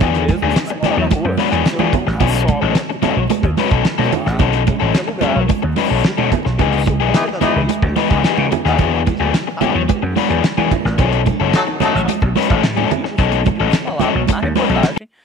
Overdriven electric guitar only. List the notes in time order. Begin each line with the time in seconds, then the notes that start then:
0.01 F#3 B3 D4 G#4
0.29 muted overdriven electric guitar stroke
0.43 F#3 B3 D4 G#4
0.57 muted overdriven electric guitar stroke
0.70 muted overdriven electric guitar stroke
0.84 F#3 B3 D4 G#4
0.98 muted overdriven electric guitar stroke
1.11 muted overdriven electric guitar stroke
1.25 muted overdriven electric guitar stroke
1.38 F#3 B3 D4 B4
1.51 F#3 B3 D4 G#4
1.66 muted overdriven electric guitar stroke
1.79 F#3 B3 D4 G#4
1.93 muted overdriven electric guitar stroke
2.07 muted overdriven electric guitar stroke
2.20 F#3 C#4 D#4 A4
2.48 muted overdriven electric guitar stroke
2.62 F#3 C#4 D#4 A4
2.76 muted overdriven electric guitar stroke
2.90 muted overdriven electric guitar stroke
3.02 F#3 C#4 D#4 A4
3.17 muted overdriven electric guitar stroke
3.30 muted overdriven electric guitar stroke
3.44 muted overdriven electric guitar stroke
3.58 F#3 C#4 D#4 B4
3.71 F#3 C#4 D#4 A4
3.85 muted overdriven electric guitar stroke
3.98 F#3 C#4 D#4 A4
4.12 muted overdriven electric guitar stroke
4.26 muted overdriven electric guitar stroke
4.40 F#3 C#4 D#4 A4
4.67 muted overdriven electric guitar stroke
4.80 F#3 C#4 D#4 A4
4.94 muted overdriven electric guitar stroke
5.08 muted overdriven electric guitar stroke
5.21 F#3 C#4 D#4 A4
5.35 muted overdriven electric guitar stroke
5.49 muted overdriven electric guitar stroke
5.62 muted overdriven electric guitar stroke
5.77 F#3 C#4 D#4 B4
5.90 F#3 C#4 D#4 A4
6.04 muted overdriven electric guitar stroke
6.18 F#3 C#4 D#4 A4
6.31 muted overdriven electric guitar stroke
6.45 muted overdriven electric guitar stroke
6.59 E3 B3 D#4 G#4
6.86 muted overdriven electric guitar stroke
7.00 E3 B3 D#4 G#4
7.14 muted overdriven electric guitar stroke
7.28 muted overdriven electric guitar stroke
7.41 E3 B3 D#4 G#4
7.55 muted overdriven electric guitar stroke
7.69 muted overdriven electric guitar stroke
7.83 muted overdriven electric guitar stroke
7.96 E3 B3 D#4 B4
8.10 E3 B3 D#4 G#4
8.23 E3 B3 D#4 G#4
8.51 muted overdriven electric guitar stroke
8.65 E3 B3 D#4 G#4
8.78 F#3 B3 D4 G#4
9.07 muted overdriven electric guitar stroke
9.20 F#3 B3 D4 G#4
9.34 muted overdriven electric guitar stroke
9.47 muted overdriven electric guitar stroke
9.61 F#3 B3 D4 G#4
9.75 muted overdriven electric guitar stroke
9.88 muted overdriven electric guitar stroke
10.02 muted overdriven electric guitar stroke
10.16 F#3 B3 D4 B4
10.30 F#3 B3 D4 G#4
10.44 muted overdriven electric guitar stroke
10.57 F#3 B3 D4 G#4
10.71 muted overdriven electric guitar stroke
10.85 muted overdriven electric guitar stroke
10.98 F#3 C#4 D#4 A4
11.26 muted overdriven electric guitar stroke
11.40 F#3 C#4 D#4 A4
11.53 muted overdriven electric guitar stroke
11.67 muted overdriven electric guitar stroke
11.81 F#3 C#4 D#4 A4
11.94 muted overdriven electric guitar stroke
12.08 muted overdriven electric guitar stroke
12.22 muted overdriven electric guitar stroke
12.36 F#3 C#4 D#4 B4
12.49 F#3 C#4 D#4 A4
12.63 muted overdriven electric guitar stroke
12.77 F#3 C#4 D#4 A4
12.91 muted overdriven electric guitar stroke
13.04 muted overdriven electric guitar stroke
13.18 F#3 C#4 D#4 A4
13.47 muted overdriven electric guitar stroke
13.60 F#3 C#4 D#4 A4
13.74 muted overdriven electric guitar stroke
13.88 muted overdriven electric guitar stroke
14.01 F#3 C#4 D#4 A4
14.15 muted overdriven electric guitar stroke
14.29 muted overdriven electric guitar stroke
14.43 muted overdriven electric guitar stroke
14.56 F#3 C#4 D#4 B4
14.69 F#3 C#4 D#4 A4
14.83 muted overdriven electric guitar stroke